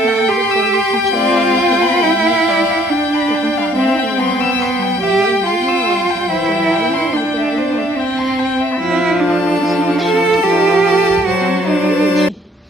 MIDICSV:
0, 0, Header, 1, 5, 480
1, 0, Start_track
1, 0, Key_signature, 0, "major"
1, 0, Tempo, 869565
1, 626, Time_signature, 3, 2, 24, 8
1, 1597, Tempo, 849858
1, 3517, Tempo, 825309
1, 7003, End_track
2, 0, Start_track
2, 0, Title_t, "Violin"
2, 0, Program_c, 0, 40
2, 0, Note_on_c, 0, 79, 83
2, 2062, Note_off_c, 0, 79, 0
2, 2079, Note_on_c, 0, 79, 72
2, 4943, Note_off_c, 0, 79, 0
2, 5206, Note_on_c, 0, 81, 59
2, 5671, Note_off_c, 0, 81, 0
2, 5688, Note_on_c, 0, 81, 61
2, 6153, Note_off_c, 0, 81, 0
2, 6169, Note_on_c, 0, 81, 62
2, 6400, Note_off_c, 0, 81, 0
2, 6411, Note_on_c, 0, 81, 49
2, 6637, Note_off_c, 0, 81, 0
2, 6640, Note_on_c, 0, 81, 63
2, 7003, Note_off_c, 0, 81, 0
2, 7003, End_track
3, 0, Start_track
3, 0, Title_t, "Violin"
3, 0, Program_c, 1, 40
3, 43, Note_on_c, 1, 79, 64
3, 163, Note_on_c, 1, 84, 73
3, 171, Note_off_c, 1, 79, 0
3, 282, Note_on_c, 1, 88, 63
3, 291, Note_off_c, 1, 84, 0
3, 403, Note_on_c, 1, 84, 68
3, 411, Note_off_c, 1, 88, 0
3, 517, Note_on_c, 1, 79, 63
3, 525, Note_off_c, 1, 84, 0
3, 630, Note_off_c, 1, 79, 0
3, 638, Note_on_c, 1, 74, 74
3, 755, Note_on_c, 1, 77, 70
3, 763, Note_off_c, 1, 74, 0
3, 870, Note_on_c, 1, 79, 64
3, 879, Note_off_c, 1, 77, 0
3, 1005, Note_on_c, 1, 83, 64
3, 1013, Note_off_c, 1, 79, 0
3, 1129, Note_on_c, 1, 79, 65
3, 1137, Note_off_c, 1, 83, 0
3, 1250, Note_on_c, 1, 77, 61
3, 1258, Note_off_c, 1, 79, 0
3, 1373, Note_on_c, 1, 74, 71
3, 1381, Note_off_c, 1, 77, 0
3, 1489, Note_on_c, 1, 77, 60
3, 1498, Note_off_c, 1, 74, 0
3, 1613, Note_on_c, 1, 79, 60
3, 1622, Note_off_c, 1, 77, 0
3, 1740, Note_on_c, 1, 83, 57
3, 1748, Note_off_c, 1, 79, 0
3, 1853, Note_on_c, 1, 79, 61
3, 1862, Note_off_c, 1, 83, 0
3, 1981, Note_on_c, 1, 77, 65
3, 1990, Note_off_c, 1, 79, 0
3, 2091, Note_off_c, 1, 77, 0
3, 2093, Note_on_c, 1, 76, 71
3, 2220, Note_on_c, 1, 79, 62
3, 2228, Note_off_c, 1, 76, 0
3, 2332, Note_on_c, 1, 84, 62
3, 2341, Note_off_c, 1, 79, 0
3, 2450, Note_on_c, 1, 88, 67
3, 2459, Note_off_c, 1, 84, 0
3, 2570, Note_on_c, 1, 84, 61
3, 2579, Note_off_c, 1, 88, 0
3, 2687, Note_on_c, 1, 79, 57
3, 2696, Note_off_c, 1, 84, 0
3, 2804, Note_on_c, 1, 76, 66
3, 2812, Note_off_c, 1, 79, 0
3, 2923, Note_on_c, 1, 79, 61
3, 2932, Note_off_c, 1, 76, 0
3, 3045, Note_on_c, 1, 84, 65
3, 3053, Note_off_c, 1, 79, 0
3, 3172, Note_on_c, 1, 88, 62
3, 3181, Note_off_c, 1, 84, 0
3, 3296, Note_on_c, 1, 84, 62
3, 3305, Note_off_c, 1, 88, 0
3, 3410, Note_on_c, 1, 79, 66
3, 3419, Note_off_c, 1, 84, 0
3, 3522, Note_off_c, 1, 79, 0
3, 3530, Note_on_c, 1, 72, 69
3, 3644, Note_on_c, 1, 76, 64
3, 3653, Note_off_c, 1, 72, 0
3, 3772, Note_on_c, 1, 79, 63
3, 3781, Note_off_c, 1, 76, 0
3, 3890, Note_on_c, 1, 84, 62
3, 3899, Note_off_c, 1, 79, 0
3, 4023, Note_on_c, 1, 79, 61
3, 4032, Note_off_c, 1, 84, 0
3, 4142, Note_on_c, 1, 76, 61
3, 4151, Note_off_c, 1, 79, 0
3, 4266, Note_on_c, 1, 72, 63
3, 4275, Note_off_c, 1, 76, 0
3, 4381, Note_on_c, 1, 76, 55
3, 4389, Note_off_c, 1, 72, 0
3, 4507, Note_on_c, 1, 79, 60
3, 4516, Note_off_c, 1, 76, 0
3, 4618, Note_on_c, 1, 84, 57
3, 4627, Note_off_c, 1, 79, 0
3, 4737, Note_on_c, 1, 79, 61
3, 4746, Note_off_c, 1, 84, 0
3, 4861, Note_on_c, 1, 76, 66
3, 4869, Note_off_c, 1, 79, 0
3, 4973, Note_off_c, 1, 76, 0
3, 5210, Note_on_c, 1, 69, 64
3, 5673, Note_off_c, 1, 69, 0
3, 5691, Note_on_c, 1, 69, 66
3, 6154, Note_off_c, 1, 69, 0
3, 6165, Note_on_c, 1, 69, 59
3, 6398, Note_off_c, 1, 69, 0
3, 6414, Note_on_c, 1, 72, 59
3, 6635, Note_off_c, 1, 72, 0
3, 6638, Note_on_c, 1, 72, 61
3, 7003, Note_off_c, 1, 72, 0
3, 7003, End_track
4, 0, Start_track
4, 0, Title_t, "Cello"
4, 0, Program_c, 2, 42
4, 0, Note_on_c, 2, 69, 96
4, 160, Note_on_c, 2, 67, 91
4, 168, Note_off_c, 2, 69, 0
4, 626, Note_off_c, 2, 67, 0
4, 629, Note_on_c, 2, 65, 102
4, 1119, Note_on_c, 2, 64, 98
4, 1128, Note_off_c, 2, 65, 0
4, 1601, Note_on_c, 2, 62, 90
4, 1609, Note_off_c, 2, 64, 0
4, 2078, Note_off_c, 2, 62, 0
4, 2081, Note_on_c, 2, 60, 84
4, 2320, Note_on_c, 2, 59, 89
4, 2328, Note_off_c, 2, 60, 0
4, 2789, Note_off_c, 2, 59, 0
4, 2793, Note_on_c, 2, 67, 94
4, 3031, Note_off_c, 2, 67, 0
4, 3038, Note_on_c, 2, 65, 90
4, 3522, Note_on_c, 2, 64, 86
4, 3530, Note_off_c, 2, 65, 0
4, 4004, Note_on_c, 2, 62, 87
4, 4012, Note_off_c, 2, 64, 0
4, 4491, Note_on_c, 2, 60, 85
4, 4500, Note_off_c, 2, 62, 0
4, 4968, Note_off_c, 2, 60, 0
4, 4972, Note_on_c, 2, 64, 98
4, 5206, Note_on_c, 2, 62, 82
4, 5215, Note_off_c, 2, 64, 0
4, 5683, Note_on_c, 2, 69, 95
4, 5692, Note_off_c, 2, 62, 0
4, 5925, Note_on_c, 2, 67, 92
4, 5934, Note_off_c, 2, 69, 0
4, 6406, Note_on_c, 2, 66, 86
4, 6415, Note_off_c, 2, 67, 0
4, 6649, Note_on_c, 2, 62, 95
4, 6658, Note_off_c, 2, 66, 0
4, 7003, Note_off_c, 2, 62, 0
4, 7003, End_track
5, 0, Start_track
5, 0, Title_t, "Viola"
5, 0, Program_c, 3, 41
5, 621, Note_on_c, 3, 60, 74
5, 1028, Note_off_c, 3, 60, 0
5, 2080, Note_on_c, 3, 60, 77
5, 2477, Note_off_c, 3, 60, 0
5, 3518, Note_on_c, 3, 52, 74
5, 3920, Note_off_c, 3, 52, 0
5, 4976, Note_on_c, 3, 53, 83
5, 5391, Note_off_c, 3, 53, 0
5, 5449, Note_on_c, 3, 53, 76
5, 5865, Note_off_c, 3, 53, 0
5, 5925, Note_on_c, 3, 53, 78
5, 6346, Note_off_c, 3, 53, 0
5, 6403, Note_on_c, 3, 54, 77
5, 6821, Note_off_c, 3, 54, 0
5, 6878, Note_on_c, 3, 54, 78
5, 7003, Note_off_c, 3, 54, 0
5, 7003, End_track
0, 0, End_of_file